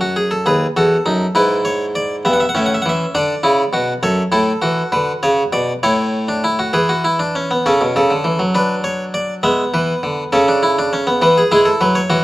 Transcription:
Already playing: F#2 C#5
0.01 F#4
0.16 G#4
0.31 A4
0.46 D#2 G#4 B4
0.77 E2 F#4 A4
1.06 F#2 D#4
1.35 G#2 E4 B4
1.65 C#5
1.95 D5
2.25 G2 B3 E5
2.33 F#5
2.40 E5
2.49 F#5
2.55 A2 C#4 E5
2.66 F#5
2.74 E5
2.82 E3 F#5
2.89 E5
3.15 D3 D4 D5
3.43 C#3 E4
3.73 B2 F#4
4.03 F#2 A4 C#5
4.32 A2 E4 A4
4.62 E3 F#4
4.92 D3 B4
5.23 C#3 C#5
5.53 B2 D5
5.83 A2 E4 C#5
6.28 D4
6.44 E4
6.59 F#4
6.73 E3 G#4 B4
6.89 F#4
7.04 E4
7.19 D4
7.35 C#4
7.51 B3
7.66 C#3 C#4 A4
7.81 B2
7.96 C#3 A4
8.10 D3
8.24 E3
8.39 F#3
8.55 D4 B4
8.84 C#5
9.14 D5
9.43 G#3 B3 E5
9.74 E3 B4
10.03 D3
10.32 C#3 C#4 A4
10.48 D4
10.63 E4
10.79 D4
10.93 C#4
11.07 B3
11.22 E3 B3 B4
11.38 G#4
11.52 G#3 E4 G#4
11.65 A4
11.81 F#3 B4
11.95 C#5
12.10 E3 F#4

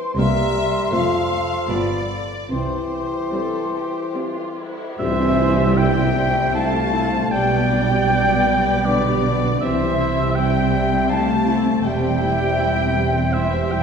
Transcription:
Already playing: C5 C6
0.17 C2 G3 A#3 C4 G4 A#4 C5 E5 C6
0.92 F1 F2 F3 A3 C4 F4 A4 C5 F5
1.69 G1 G2 G3 B3 F4 G4 D5 B5
2.50 C2 C3 E3 C4 E4 G4 C5 C6
3.33 G3 C4 A4
3.76 G4
4.15 G3 C4 F4
4.60 E4
4.99 C2 E3 G3 C5 E5, tam-tam
5.18 C4
5.38 E4
5.57 G4
5.77 G3 E4 E5 G5
5.97 C4
6.15 G3
6.35 C4
6.54 A3 E4 F5 A5
6.73 G4
6.93 E4
7.13 C4
7.32 B1 B2 G3 D5 G5
7.50 B3
7.70 D4
7.88 G4
8.07 D4
8.27 B3
8.46 G3
8.66 B3
8.85 D3 D4 B4 D5
9.05 G4
9.25 D4
9.45 B3
9.61 C2 C3 E3 G3 C4 C5 E5
9.81 C4
10.00 E4
10.19 G4
10.35 G3 E4 E5 G5
10.55 C4
10.74 G3
10.92 C4
11.09 A3 E4 F5 A5
11.28 G4
11.48 E4
11.66 C4
11.82 E1 E2 G3 E5 G5
12.03 C4
12.21 E4
12.40 G4
12.58 E4
12.77 C4
12.96 G3
13.14 C4
13.32 E3 E4 C5 E5
13.54 G4
13.70 G3 E4 E5 G5

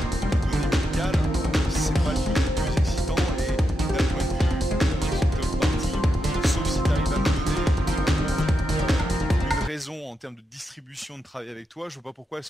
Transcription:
Already playing: F3 C4 D#4 A#4 A#5
0.02 D#1 A#3, closed hi-hat
0.12 D#1, open hi-hat
0.22 F1 G3, closed hi-hat
0.32 D3, kick, closed hi-hat
0.42 G1, closed hi-hat
0.53 G1 D3, open hi-hat
0.63 G1 F4, closed hi-hat
0.73 kick, snare, closed hi-hat
0.83 D#1 D#3, closed hi-hat
0.93 D#1 D#3, open hi-hat
1.04 D#1, closed hi-hat
1.14 D#3, kick, snare, closed hi-hat
1.24 A#1 A#3, closed hi-hat
1.34 A#1 F3, open hi-hat
1.44 A#1 D#3, closed hi-hat
1.55 D#3, kick, snare, closed hi-hat
1.65 G1, closed hi-hat
1.75 G1 D#3, open hi-hat
1.85 G1 D#3, closed hi-hat
1.95 F3 C4 F4, kick, closed hi-hat, crash
2.06 F1 C4, closed hi-hat
2.16 F1, open hi-hat
2.26 F1 G#3, closed hi-hat
2.36 D#3, kick, snare, closed hi-hat
2.46 F1 C5, closed hi-hat
2.57 F1 D#3, open hi-hat
2.67 F1 G4, closed hi-hat
2.77 kick, closed hi-hat
2.82 C6
2.87 F1 F3, closed hi-hat
2.98 F1 F3, open hi-hat
3.08 F1, closed hi-hat
3.18 F3, kick, snare, closed hi-hat
3.28 F1 C4, closed hi-hat
3.38 F1, open hi-hat
3.49 G1 G#3, closed hi-hat
3.59 D#3, kick, closed hi-hat
3.69 A#1, closed hi-hat
3.79 A#1 D#3, open hi-hat
3.89 A#1 G4, closed hi-hat
4.00 kick, snare, closed hi-hat
4.10 F1 F3, closed hi-hat
4.20 F1 F3, open hi-hat
4.30 F1, closed hi-hat
4.40 F3, kick, snare, closed hi-hat
4.51 F1 C4, closed hi-hat
4.61 F1, open hi-hat
4.71 F1 G#3, closed hi-hat
4.81 D#3, kick, snare, closed hi-hat
4.91 F1, closed hi-hat
5.02 F1 D#3, open hi-hat
5.12 F1 G4, closed hi-hat
5.22 D#4, kick, closed hi-hat
5.32 D#1 D#3, closed hi-hat
5.42 D#1 D#3, open hi-hat
5.48 A#4
5.53 D#1, closed hi-hat
5.63 D#3, kick, snare, closed hi-hat
5.73 D#1 A#3, closed hi-hat
5.83 D#1, open hi-hat
5.93 D#1 G3 A#5, closed hi-hat
6.04 D3, kick, closed hi-hat
6.14 D#1, closed hi-hat
6.24 D#1 D3, open hi-hat
6.34 D#1 F4, closed hi-hat
6.44 kick, snare, closed hi-hat
6.55 D#1 D#3, closed hi-hat
6.65 D#1 D#3, open hi-hat
6.75 F1, closed hi-hat
6.85 D#3, kick, closed hi-hat
6.95 G1 A#3, closed hi-hat
7.06 G1, open hi-hat
7.16 G1 G3, closed hi-hat
7.26 D3, kick, snare, closed hi-hat
7.36 D#1, closed hi-hat
7.46 D#1 D3, open hi-hat
7.57 D#1 F4, closed hi-hat
7.67 kick, snare, closed hi-hat
7.77 G1 D#3, closed hi-hat
7.87 G1 F3, open hi-hat
7.98 G1, closed hi-hat
8.08 D#3, kick, snare, closed hi-hat
8.18 D#1 G3, closed hi-hat
8.28 D#1, open hi-hat
8.38 D#1 D#3, closed hi-hat
8.49 D#3 F4, kick, closed hi-hat
8.59 F1, closed hi-hat
8.69 F1 D#3 C5, open hi-hat
8.79 F1 G4, closed hi-hat
8.89 kick, snare, closed hi-hat
9.00 F1 F3, closed hi-hat, high woodblock
9.10 F1 F3, open hi-hat
9.20 F1 D#3, closed hi-hat
9.30 F3, kick, closed hi-hat
9.40 F1 C4, closed hi-hat
9.51 F1, open hi-hat, high woodblock
9.61 F1 G#3, closed hi-hat

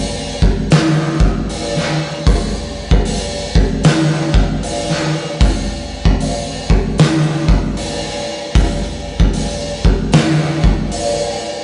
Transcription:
0.42 kick
0.71 snare, open hi-hat
1.20 kick
1.49 open hi-hat
1.76 snare
2.27 kick, open hi-hat
2.91 kick
3.05 open hi-hat
3.55 kick
3.83 snare, open hi-hat
4.34 kick
4.63 open hi-hat
4.89 snare
5.41 kick, open hi-hat
6.05 kick
6.20 open hi-hat
6.70 kick
6.98 snare, open hi-hat
7.48 kick
7.77 open hi-hat
8.55 kick, open hi-hat
9.20 kick
9.33 open hi-hat
9.85 kick
10.12 snare, open hi-hat
10.64 kick
10.92 open hi-hat

